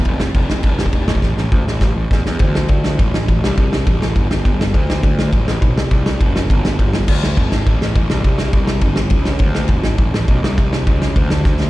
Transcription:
<<
  \new Staff \with { instrumentName = "Picked electric bass" } { \clef bass \time 4/4 \key a \dorian \tempo 4 = 206 f,,4 f,,8 f,,8 f,,4 f,,8 a,,8 | a,,8 a,,8 d,8 a,,8 a,,8 a,,8 e,8 e,8 | d,4 d,4 a,,8 a,,8 a,,8 c,8 | c,4 a,,4 g,,8 g,,8 g,,4 |
d,4 d,4 a,,8 a,,8 b,,8 c,8 | c,4 fis,,4 g,,8 g,,8 g,,4 | d,4 gis,,4 a,,8 a,,8 a,,8 c,8 | c,4 c,4 g,,8 g,,8 cis,4 |
d,4 gis,,4 a,,8 a,,8 b,,8 c,8 | c,4 cis,4 d,8 d,8 d,4 | }
  \new DrumStaff \with { instrumentName = "Drums" } \drummode { \time 4/4 <cymc bd>8 sn8 <cymc bd>8 sn8 <cymc bd>8 sn16 bd16 <cymc bd>8 sn16 bd16 | <bd sn>8 sn8 bd8 sn8 <bd sn>4 <bd sn>8 sn8 | <bd cymr>8 sn8 <bd cymr>8 sn8 <bd cymr>8 sn8 <bd cymr>8 sn8 | <bd cymr>8 sn8 <bd cymr>8 sn8 <bd cymr>8 sn8 <bd cymr>8 sn8 |
<bd cymr>8 sn8 <bd cymr>8 sn8 <bd cymr>8 sn8 <bd cymr>8 sn8 | <bd cymr>8 sn8 <bd cymr>8 sn8 <bd cymr>8 sn8 <bd cymr>8 sn8 | <cymc bd>8 sn8 <bd cymr>8 sn8 <bd cymr>8 sn8 <bd cymr>8 sn8 | <bd cymr>8 sn8 <bd cymr>8 sn8 <bd cymr>8 sn8 <bd cymr>8 sn8 |
<bd cymr>8 sn8 <bd cymr>8 sn8 <bd cymr>8 sn8 <bd cymr>8 sn8 | <bd cymr>8 sn8 <bd cymr>8 sn8 <bd cymr>8 sn8 <bd sn>8 sn8 | }
>>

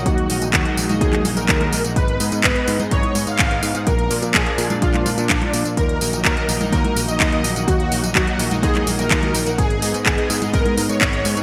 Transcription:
<<
  \new Staff \with { instrumentName = "Analog synth lead" } { \time 4/4 \key ees \minor \tempo 4 = 126 ges'8. r16 ges'8. r16 aes'8 r16 bes'4 r16 | ces''8. r16 ces''8. r16 des''8 r16 f''4 r16 | bes'8. r16 aes'8. r16 f'8 r16 d'4 r16 | bes'8. r16 bes'8. r16 bes'8 r16 ees''4 r16 |
ges'8. r16 ges'8. r16 aes'8 r16 bes'4 r16 | aes'8. r16 aes'8. r16 bes'8 r16 des''4 r16 | }
  \new Staff \with { instrumentName = "Analog polysynth" } { \time 4/4 \key ees \minor r8 <ees bes ees' ges' ees''>8. <ees bes ees' ges' ees''>8 <ees bes ees' ges' ees''>8. <ees bes ees' ges' ees''>8. <ees bes ees' ges' ees''>16 r16 <bes ees' ges' ges''>16 | r8 <aes, ces' ees' aes' ees''>8. <aes, ces' ees' aes' ees''>8 <aes, ces' ees' aes' ees''>8. <aes, ces' ees' aes' ees''>8. <aes, ces' ees' aes' ees''>16 r16 <ces' ees' aes' ges''>16 | r8 <bes, bes d' f' d''>8. <bes, bes d' f' d''>8 <bes, bes d' f' d''>8. <bes, bes d' f' d''>8 r16 <bes, bes d' f' d''>8 r16 | r8 <ees bes ees' ges' ees''>8. <ees bes ees' ges' ees''>8 <ees bes ees' ges' ees''>8. <ees bes ees' ges' ees''>8. <ees bes ees' ges' ees''>16 r16 <ees bes ees' ges' ges''>16 |
r8 <ees bes ees' ges' ees''>8. <ees bes ees' ges' ees''>8 <ees bes ees' ges' ees''>8. <ees bes ees' ges' ees''>8. <ees bes ees' ges' ees''>16 r16 <bes ees' ges' ges''>16 | r8 <aes, ces' ees' aes' ees''>8. <aes, ces' ees' aes' ees''>8 <aes, ces' ees' aes' ees''>8. <aes, ces' ees' aes' ees''>8. <aes, ces' ees' aes' ees''>16 r16 <ces' ees' aes' ges''>16 | }
  \new Staff \with { instrumentName = "Analog synth pad" } { \time 4/4 \key ees \minor << { ees'1~ | ees'1 | d'1 | ees'1~ |
ees'1~ | ees'1 | } \\ { <ges aes>1 | ces'1 | <f bes>1 | <ges bes>1~ |
<ges bes>1 | <aes ces'>1 | } >> }
  \new Staff \with { instrumentName = "Picked electric bass" } { \clef bass \time 4/4 \key ees \minor ees,8 bes,,16 bes,,16 ees,16 r16 bes,,16 bes,,16 ees,8 bes,,16 bes,,16 ees,8 bes,,16 bes,,16 | aes,,8 aes,16 aes,16 aes,,16 r16 aes,16 aes,16 aes,,16 r16 aes,16 aes,16 aes,,8 aes,16 aes,16 | bes,,8 bes,16 bes,16 bes,,16 r16 bes,16 bes,16 bes,,8 bes,16 bes,16 bes,,16 r16 bes,16 bes,16 | ees,8 bes,,16 bes,,16 ees,16 r16 bes,,16 bes,,16 ees,16 r16 bes,,16 bes,,16 ees,8 bes,,16 bes,,16 |
ees,8 bes,,16 bes,,16 ees,16 r16 bes,,16 bes,,16 ees,8 bes,,16 bes,,16 ees,8 bes,,16 bes,,16 | aes,,8 aes,16 aes,16 aes,,16 r16 aes,16 aes,16 aes,,16 r16 aes,16 aes,16 aes,,8 aes,16 aes,16 | }
  \new DrumStaff \with { instrumentName = "Drums" } \drummode { \time 4/4 <hh bd tamb>16 hh16 <hho tamb>16 <hh tamb>16 <hc hh bd>16 hh16 <hho tamb>16 <cgho hh tamb>16 <hh bd tamb>16 <hc cgho hh>16 <cgho hho tamb>16 <hh tamb>16 <hc hh bd tamb>16 <cgho hh>16 <hho tamb>16 <hh tamb>16 | <hh bd tamb>16 hh16 <hho tamb>16 <hh tamb>16 <hc hh bd>16 hh16 <hho tamb>16 <cgho hh tamb>16 <hh bd tamb>16 <cgho hh>16 <hho tamb>16 <hh tamb>16 <hc hh bd tamb>16 hh16 <hho tamb>16 <hh tamb>16 | <hh bd tamb>16 hh16 <hho tamb>16 <hh tamb>16 <hc hh bd tamb>16 hh16 <hho tamb>16 <cgho hh tamb>16 <hh bd tamb>16 <hc cgho hh>16 <cgho hho tamb>16 <hh tamb>16 <hc hh bd tamb>16 <cgho hh>16 <hho tamb>16 <hh tamb>16 | <hh bd tamb>16 hh16 <hho tamb>16 <hh tamb>16 <hc hh bd tamb>16 hh16 <hho tamb>16 <cgho hh tamb>16 <hh bd tamb>16 <cgho hh>16 <hho tamb>16 <hh tamb>16 <hc hh bd tamb>16 hh16 <hho tamb>16 <hh tamb>16 |
<hh bd tamb>16 hh16 <hho tamb>16 <hh tamb>16 <hc hh bd tamb>16 hh16 <hho tamb>16 <cgho hh tamb>16 <hh bd tamb>16 <hc cgho hh>16 <cgho hho tamb>16 <hh tamb>16 <hc hh bd tamb>16 <cgho hh>16 <hho tamb>16 <hh tamb>16 | <hh bd tamb>16 hh16 <hho tamb>16 <hh tamb>16 <hc hh bd tamb>16 hh16 <hho tamb>16 <cgho hh tamb>16 <hh bd tamb>16 <cgho hh>16 <hho tamb>16 <hh tamb>16 <hc hh bd tamb>16 hh16 <hho tamb>16 <hh tamb>16 | }
>>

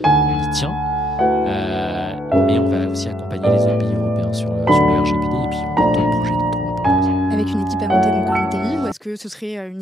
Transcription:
\new Staff \with { instrumentName = "Grand piano" } { \time 6/8 \key d \lydian \tempo 4. = 54 << { r2. | r2. | r2. | r2 <fis'' a'' e''' cis''''>4 | } \\ { <d, gis''>4. <a e' fis' b' fis''>4. | <fis, gis cis' fis' ais' e''>4. <a, g b e' b' d''>4. | <d, fis a d' d'' b''>4. <bes,, f a d' d'' bes''>4. | <fis, gis''>4. <fis a e' cis'' fis''>4. | } >> }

